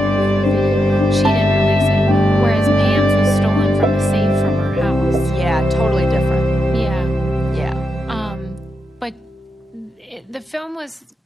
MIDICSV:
0, 0, Header, 1, 6, 480
1, 0, Start_track
1, 0, Key_signature, 0, "major"
1, 0, Tempo, 814111
1, 1228, Time_signature, 3, 2, 24, 8
1, 1228, Tempo, 875912
1, 2188, Tempo, 934579
1, 5974, End_track
2, 0, Start_track
2, 0, Title_t, "Violin"
2, 0, Program_c, 0, 40
2, 0, Note_on_c, 0, 74, 86
2, 260, Note_on_c, 0, 72, 93
2, 269, Note_off_c, 0, 74, 0
2, 741, Note_on_c, 0, 76, 92
2, 750, Note_off_c, 0, 72, 0
2, 1241, Note_on_c, 0, 74, 92
2, 1249, Note_off_c, 0, 76, 0
2, 2191, Note_off_c, 0, 74, 0
2, 2194, Note_on_c, 0, 72, 75
2, 2545, Note_off_c, 0, 72, 0
2, 2669, Note_on_c, 0, 72, 75
2, 4498, Note_off_c, 0, 72, 0
2, 5974, End_track
3, 0, Start_track
3, 0, Title_t, "Harmonium"
3, 0, Program_c, 1, 20
3, 0, Note_on_c, 1, 60, 85
3, 0, Note_on_c, 1, 67, 78
3, 0, Note_on_c, 1, 74, 84
3, 2656, Note_off_c, 1, 60, 0
3, 2658, Note_off_c, 1, 67, 0
3, 2667, Note_on_c, 1, 76, 72
3, 2670, Note_on_c, 1, 60, 70
3, 2670, Note_on_c, 1, 67, 69
3, 2676, Note_off_c, 1, 74, 0
3, 4497, Note_off_c, 1, 76, 0
3, 4498, Note_off_c, 1, 60, 0
3, 4499, Note_off_c, 1, 67, 0
3, 5974, End_track
4, 0, Start_track
4, 0, Title_t, "Cello"
4, 0, Program_c, 2, 42
4, 13, Note_on_c, 2, 55, 83
4, 1196, Note_off_c, 2, 55, 0
4, 1218, Note_on_c, 2, 57, 88
4, 1697, Note_on_c, 2, 55, 84
4, 1705, Note_off_c, 2, 57, 0
4, 2182, Note_off_c, 2, 55, 0
4, 2185, Note_on_c, 2, 55, 77
4, 2541, Note_off_c, 2, 55, 0
4, 2672, Note_on_c, 2, 52, 77
4, 4499, Note_off_c, 2, 52, 0
4, 5974, End_track
5, 0, Start_track
5, 0, Title_t, "Felt piano"
5, 0, Program_c, 3, 0
5, 0, Control_c, 3, 64, 127
5, 0, Note_on_c, 3, 43, 77
5, 0, Note_on_c, 3, 50, 74
5, 0, Note_on_c, 3, 84, 111
5, 101, Note_on_c, 3, 55, 71
5, 198, Note_off_c, 3, 50, 0
5, 266, Note_on_c, 3, 62, 69
5, 353, Note_off_c, 3, 55, 0
5, 425, Note_on_c, 3, 72, 74
5, 515, Note_off_c, 3, 62, 0
5, 588, Note_on_c, 3, 62, 69
5, 676, Note_off_c, 3, 72, 0
5, 711, Note_off_c, 3, 84, 0
5, 736, Note_on_c, 3, 81, 127
5, 743, Note_on_c, 3, 50, 65
5, 840, Note_off_c, 3, 62, 0
5, 906, Note_on_c, 3, 55, 72
5, 1000, Note_off_c, 3, 50, 0
5, 1065, Note_on_c, 3, 50, 64
5, 1165, Note_off_c, 3, 55, 0
5, 1203, Note_off_c, 3, 43, 0
5, 1203, Note_off_c, 3, 81, 0
5, 1225, Note_on_c, 3, 79, 102
5, 1233, Note_on_c, 3, 43, 91
5, 1239, Control_c, 3, 64, 0
5, 1321, Note_off_c, 3, 50, 0
5, 1342, Control_c, 3, 64, 127
5, 1382, Note_on_c, 3, 55, 70
5, 1546, Note_on_c, 3, 50, 72
5, 1632, Note_off_c, 3, 55, 0
5, 1709, Note_on_c, 3, 62, 69
5, 1796, Note_off_c, 3, 50, 0
5, 1872, Note_on_c, 3, 72, 65
5, 1961, Note_off_c, 3, 62, 0
5, 2034, Note_on_c, 3, 62, 63
5, 2127, Note_off_c, 3, 72, 0
5, 2164, Note_off_c, 3, 79, 0
5, 2184, Note_on_c, 3, 76, 92
5, 2204, Note_on_c, 3, 50, 53
5, 2289, Note_off_c, 3, 62, 0
5, 2357, Note_on_c, 3, 55, 54
5, 2453, Note_off_c, 3, 50, 0
5, 2515, Note_on_c, 3, 50, 49
5, 2612, Note_off_c, 3, 55, 0
5, 2649, Note_off_c, 3, 76, 0
5, 2653, Note_off_c, 3, 43, 0
5, 2665, Note_on_c, 3, 72, 75
5, 2674, Note_off_c, 3, 50, 0
5, 2680, Note_on_c, 3, 36, 57
5, 2682, Control_c, 3, 64, 0
5, 2715, Note_on_c, 3, 48, 58
5, 2753, Note_on_c, 3, 55, 57
5, 2784, Note_on_c, 3, 64, 55
5, 2788, Control_c, 3, 64, 127
5, 2813, Note_off_c, 3, 72, 0
5, 2821, Note_on_c, 3, 72, 54
5, 2859, Note_on_c, 3, 76, 54
5, 4863, Note_off_c, 3, 36, 0
5, 4880, Note_off_c, 3, 48, 0
5, 4899, Note_off_c, 3, 55, 0
5, 4915, Note_off_c, 3, 64, 0
5, 4933, Note_off_c, 3, 72, 0
5, 4952, Note_off_c, 3, 76, 0
5, 5559, Control_c, 3, 64, 0
5, 5974, End_track
6, 0, Start_track
6, 0, Title_t, "Double bass"
6, 0, Program_c, 4, 43
6, 0, Note_on_c, 4, 31, 98
6, 2667, Note_off_c, 4, 31, 0
6, 2670, Note_on_c, 4, 36, 85
6, 4499, Note_off_c, 4, 36, 0
6, 5974, End_track
0, 0, End_of_file